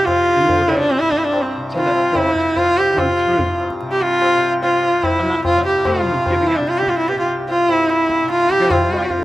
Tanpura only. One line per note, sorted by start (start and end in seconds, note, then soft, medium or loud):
0.00 0.44 C2 medium
0.00 1.00 G2 soft
0.00 1.58 C3 medium
0.45 2.68 C2 medium
1.00 3.25 G2 medium
1.58 2.13 C3 medium
2.13 3.82 C3 medium
2.69 4.92 C2 medium
3.25 5.49 G2 medium
3.82 4.37 C3 medium
4.37 6.03 C3 medium
4.93 7.12 C2 medium
5.49 7.68 G2 medium
6.03 6.59 C3 medium
6.59 8.23 C3 medium
7.13 9.23 C2 medium
7.68 9.23 G2 medium
8.23 8.77 C3 medium
8.77 9.23 C3 medium